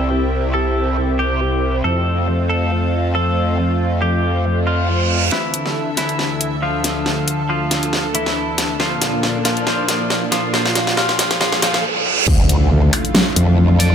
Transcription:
Already playing: C2 C3 C4 E4 G4 A4
0.54 A4
1.19 G4
1.84 F2 A3 F4 A4
2.50 A4
3.15 A4
4.02 G4
4.45 reverse cymbal
4.67 F4
5.32 D2 D3 E3 E4 A4 E5, snare, riser
5.54 closed hi-hat
5.66 snare
5.97 E3 E4, snare, closed hi-hat
6.09 closed hi-hat
6.19 snare
6.41 closed hi-hat
6.62 F3 F4
6.84 snare, closed hi-hat
7.06 snare
7.28 closed hi-hat
7.49 F3 F4
7.71 snare, closed hi-hat
7.83 closed hi-hat
7.93 snare
8.14 E3 E4, closed hi-hat
8.26 snare
8.58 snare, closed hi-hat
8.80 A#2 F3 A#3 D4 F4, snare
9.02 snare, closed hi-hat
9.23 snare
9.45 F3 F4, snare, closed hi-hat
9.57 closed hi-hat
9.67 F3 F4, snare
9.88 snare, closed hi-hat
10.10 snare
10.32 F3 F4, snare, closed hi-hat
10.53 F3 F4, snare
10.66 snare
10.75 snare, closed hi-hat
10.87 snare
10.97 F3 F4, snare
11.09 snare
11.19 snare, closed hi-hat
11.31 snare, closed hi-hat
11.40 F3 F4, snare, reverse cymbal
11.52 snare
11.62 F3 F4, snare, closed hi-hat
11.74 snare
11.84 high tom
11.96 high tom
12.06 mid tom
12.18 mid tom
12.28 D2 D3 A3 E4 F4, kick, crash, impact
12.49 closed hi-hat
12.71 D2
12.93 finger snap, open hi-hat
13.05 closed hi-hat
13.15 snare
13.36 F2, closed hi-hat
13.80 D4 A4 D5, open hi-hat

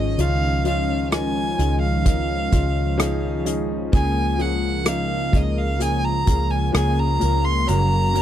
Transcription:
Already playing: G#1 D#3 F3 G#3 C#4 D#4 F4 G#4 D#5
0.18 C#2 C#3 F3 C#4 D#4 F4 F5, closed hi-hat
0.64 F3 C#4 D#4 F4 F5, closed hi-hat
1.12 F3 C#4 D#4 A#4 G#5, cross-stick, closed hi-hat
1.58 C#2 F3 C#4 D#4 G#4, closed hi-hat
1.82 F5
2.04 F3 C#4 D#4 A#4, kick, closed hi-hat
2.51 C#2 F3 C#4 D#4 F4, kick, closed hi-hat
2.98 F3 C#4 D#4 G#4, cross-stick, closed hi-hat
3.45 F3 C#4 D#4 G#4, closed hi-hat
3.92 C#2 C#3 F3 A#3 C#4 G#4 G#5, kick, closed hi-hat
4.38 F3 A#3 C#4 G#4 F#5, closed hi-hat
4.85 F3 A#3 C#4 D#4 F4 F5, cross-stick, closed hi-hat
5.32 C#2 F3 A#3 C#4 G#4 D#5, kick, closed hi-hat
5.58 F5
5.78 F3 A#3 C#4 G#4 G#5, closed hi-hat
6.05 A#5
6.26 C#2 F3 A#3 C#4 F4 G#4, kick, closed hi-hat
6.50 G#5
6.72 C#2 F3 A#3 C#4 G#4 G#5, cross-stick, closed hi-hat
6.99 A#5
7.20 C#2 F3 A#3 C#4 A#4, closed hi-hat
7.45 C6
7.66 F#1 F#2 F#3 A#3 C#4 F#4 A#4 A#5, closed hi-hat
8.13 F#3 A#3 C#4 A#4, closed hi-hat

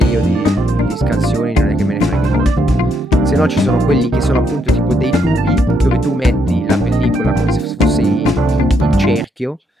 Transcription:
0.01 C2 D#3 G3 A#3 C4 D4 D#4, kick, crash, high conga, low conga
0.23 F2, closed hi-hat, low conga
0.35 D5
0.45 G2 D#4 D#5, snare, closed hi-hat, low conga
0.56 A#1 D#3 G3 A#3 C4 F4 D5
0.68 C5, closed hi-hat
0.79 D4 A#4, high conga
0.90 A4, closed hi-hat
1.01 C2 D#3 G3 A#3 C4 D4 A#4, low conga
1.12 A1 C5, closed hi-hat
1.24 F4 D5
1.34 D#5, closed hi-hat, low conga
1.56 D2 D3 F3 A3 C4 D4 F4, kick, closed hi-hat, high conga, low conga
1.79 G2, snare, closed hi-hat, low conga
2.00 A1 F4, snare, closed hi-hat, low conga
2.12 C2 D3 F3 A3 C4 D4 B4
2.24 C5, snare, closed hi-hat
2.33 D4 A#4, high conga
2.39 C5
2.46 D5, kick, snare, closed hi-hat
2.56 D2 D3 F3 A3 C4 F4 G4, low conga
2.68 B1, kick, snare, closed hi-hat
2.79 F4
2.90 snare, closed hi-hat, low conga
3.12 C2 D#3 G3 A#3 C4 D4 D#4, kick, closed hi-hat, high conga, low conga
3.34 F2, snare, closed hi-hat, low conga
3.56 G2 D#4, snare, closed hi-hat, low conga
3.67 A#1 D#3 G3 A#3 C4 F4
3.80 closed hi-hat
3.91 D4, high conga
4.01 muted fingered electric bass stroke, closed hi-hat
4.12 C2 D#3 G3 A#3 C4 D#4, low conga
4.23 C2, closed hi-hat
4.35 F4
4.47 snare, closed hi-hat, low conga
4.68 A#1 F3 G3 A#3 C4 D4, kick, closed hi-hat, high conga, low conga
4.80 low conga
4.90 D2, closed hi-hat
5.03 D5, low conga
5.13 F2 D4 F5, snare, closed hi-hat, low conga
5.23 G1 F3 G3 A#3 C4 D4 A#5
5.36 A5, closed hi-hat
5.47 C4 F5, high conga
5.57 D5, muted fingered electric bass stroke, kick, closed hi-hat
5.67 A#1 F3 G3 A#3 C4 D4 A#4, low conga
5.80 B1 A4, kick, closed hi-hat, low conga
5.91 F4
6.03 snare, closed hi-hat
6.15 low conga
6.25 C2 D#3 G3 A#3 C4 D4 D#4, kick, closed hi-hat, high conga, low conga
6.47 F2, closed hi-hat, low conga
6.69 G2 D#4, snare, closed hi-hat, low conga
6.80 A#1 D#3 G3 A#3 C4 D4
6.92 D#5, closed hi-hat
7.03 D4, high conga
7.14 G5, closed hi-hat
7.24 C2 D#3 G3 A#3 C4 D4, low conga
7.35 A1, snare, closed hi-hat
7.49 F4
7.59 closed hi-hat, low conga
7.80 D2 D3 F3 A3 C4 D4 F4, kick, closed hi-hat, high conga, low conga
8.02 G2, snare, closed hi-hat, low conga
8.25 A1 F4, snare, closed hi-hat, low conga
8.36 C2 D3 F3 A3 C4 D4
8.49 snare, closed hi-hat
8.59 D4, high conga
8.71 kick, closed hi-hat
8.80 D2 D3 F3 A3 C4 D4, low conga
8.93 G2, kick, closed hi-hat
9.04 F4
9.14 snare, closed hi-hat, low conga

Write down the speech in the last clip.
io di, di scansioni non è che me ne freghi molto se no ci sono quelli che sono appunto tipo dei tubi dove tu metti la pellicola come se fosse in, in cerchio